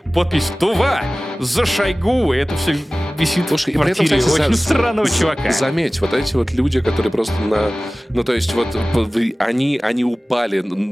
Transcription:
0.06 E1
0.32 E1 G#3 D4 G4
0.59 muted fingered electric bass stroke
0.74 E2 G#3 D4 G4
1.01 B1 G#3 D4 G#4
1.12 G#3 D4 G4
1.41 muted fingered electric bass stroke
1.56 E1
1.67 G#3 D4 G4
1.83 G1
1.95 E1
2.10 D#1
2.22 E1
2.49 E1 G#3 D4 G4
2.77 muted fingered electric bass stroke
2.91 E2 G#3 D4 G4
3.19 D2 G#3 D4 G4
3.31 G#3 D4 G4
3.58 muted fingered electric bass stroke
3.73 B1
4.12 B1 G#3 D4 G4
4.28 D#1
4.40 E1
4.66 E1 G#3 D4 G4
4.95 muted fingered electric bass stroke
5.09 E2 G#3 D4 G4
5.37 B1 G#3 D4 G#4
5.49 G#3 D4 G4
5.77 muted fingered electric bass stroke
5.93 E1
6.03 G#3 D4 G4
6.19 G1
6.31 E1
6.46 D#1
6.58 E1
6.85 E1 G#3 D4 G4
7.13 muted fingered electric bass stroke
7.28 E2 G#3 D4 G4
7.54 D2 G#3 D4 G4
7.66 G#3 D4 G4
7.94 muted fingered electric bass stroke
8.10 B1
8.36 E2
8.49 G#3 D4 G4
8.64 D#1
8.75 E1 G#3 D4 G4

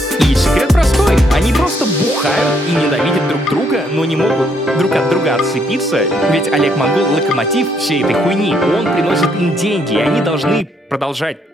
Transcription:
Already playing: D4 G4 A4 B4 A5
0.11 snare, closed hi-hat, shaker
0.21 kick, snare, closed hi-hat, shaker
0.35 F2 F3 D4 F4 A4 C5, closed hi-hat, shaker
0.46 F1 D4 F4 A4 D5, open hi-hat, shaker
0.59 snare, closed hi-hat, shaker
0.70 kick, closed hi-hat, shaker
0.83 C2 C3 C4 E4 G4 C5, closed hi-hat, shaker
0.94 snare, open hi-hat, shaker
1.07 C2 C3 C4 E4 G4 B4, snare, closed hi-hat, shaker
1.18 kick, snare, closed hi-hat, shaker
1.31 snare, closed hi-hat, high woodblock, shaker
1.42 open hi-hat
1.55 snare, high woodblock, shaker
1.66 G4 G5, downlifter
2.27 D3 D4 F4 A4 C5
2.38 D3 D4 F4 A4 D5
2.75 D3 D4 F4 A4 D5
2.99 D3 D4 F4 A4 C5
3.34 C3
3.47 high woodblock
4.07 B4
4.19 C3 C4 E4 G4 B4
4.30 C3 C4 E4 G4 C5
4.67 C3 C4 E4 G4 C5
4.91 C3 C4 E4 G4 B4
5.39 high woodblock
6.11 G3 D4 F4 G4 B4
6.22 G3 D4 F4 G4 D5
6.59 G3 D4 F4 G4 D5
6.83 G3 D4 F4 G4 B4
7.18 F3
7.31 high woodblock
7.40 C5
8.03 F3 D4 F4 A4 C5
8.14 F3 D4 F4 A4 D5
8.51 F3 D4 F4 A4 D5
8.62 F3 D4 F4 A4 C5
8.86 F3 D4 F4 A4 F5
9.10 D3 D4 F4 A4 F5
9.23 high woodblock
9.34 E5
9.95 D3 D4 F4 A4 C5
10.06 D3 D4 F4 A4 D5
10.43 D3 D4 F4 A4 D5

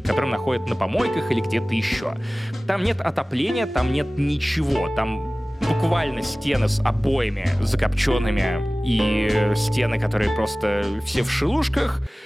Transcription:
0.05 F#2, snare, hi-hat pedal
0.12 A4
0.67 snare
0.98 G2 B3 F#4 A4, brush sweep, snare
1.06 A4
1.92 A2, snare, hi-hat pedal
2.53 snare
2.84 F#2, brush sweep, snare
3.49 F4
3.77 D2, snare, hi-hat pedal
3.83 F#4
4.69 B1, brush sweep, snare
4.75 A4
5.61 A1 A3 C#4 D#4, snare, hi-hat pedal
5.67 A4
5.93 F#1
6.23 D#1, snare
6.53 G#1, brush sweep, snare
7.44 F#1, snare, hi-hat pedal
8.11 F4
8.38 A#1, brush sweep, snare
8.44 G4
8.99 A#3 D4 A4 C5
9.29 A1, snare, hi-hat pedal
9.35 A4
10.22 D2, brush sweep, snare
10.27 A4
10.82 snare
11.14 C2, snare, hi-hat pedal
11.76 snare

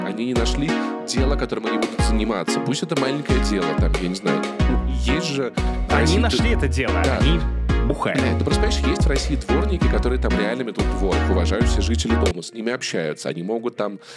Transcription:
0.35 F#3 B3 D#4 F#4, kick, snare
0.68 A#3 C#4 D#4 F#4
1.17 A#3 C#4 D#4 F#4, kick
1.66 A#3 C#4 D#4 F#4
1.82 snare
1.99 A#3 C#4 F4 G#4, kick
2.47 A#3 C#4 F4 G#4
2.96 A#3 C#4 F4 G#4, snare
3.29 G#3 C#4 F4 G#4, kick
3.62 G#3 C#4 F4 G#4
3.78 kick
3.94 cross-stick, snare
4.27 G#3 C#4 F4 G#4
4.43 snare
4.59 B1 F#3 B3 D#4 F#4, kick
5.08 F#3 B3 D#4 F#4
5.57 F#1 F#3 B3 D#4 F#4, kick, snare
5.90 D#2 A#3 C#4 D#4 F#4
6.39 D#2 A#3 C#4 D#4 F#4, kick
6.88 D#2 A#3 C#4 D#4 F#4
7.04 snare
7.20 A#1 A#3 C#4 F4 G#4, kick
7.69 A#3 C#4 F4 G#4, kick
8.18 F2 A#3 C#4 F4 G#4, snare
8.51 C#2 G#3 C#4 F4 G#4, kick
8.83 G#3 C#4 F4 G#4
9.00 B1, kick
9.16 snare
9.49 C#2 G#3 C#4 F4 G#4
9.81 B1 F#3 B3 D#4 F#4, kick
10.30 F#3 B3 D#4 F#4
10.79 F#1 F#3 B3 D#4 F#4, kick, snare
11.12 D#2 A#3 C#4 D#4 F#4
11.61 D#2 A#3 C#4 D#4 F#4, kick
12.09 D#2 A#3 C#4 D#4 F#4
12.26 snare

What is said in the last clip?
Они не нашли дело, которым они будут заниматься. Пусть это маленькое дело, там, я не знаю. Ну, есть же... Они России... нашли это дело. Да. Они бухают. Бля, ты просто понимаешь, есть в России дворники, которые там реально метут двор, их уважают все жители дома, с ними общаются, они могут там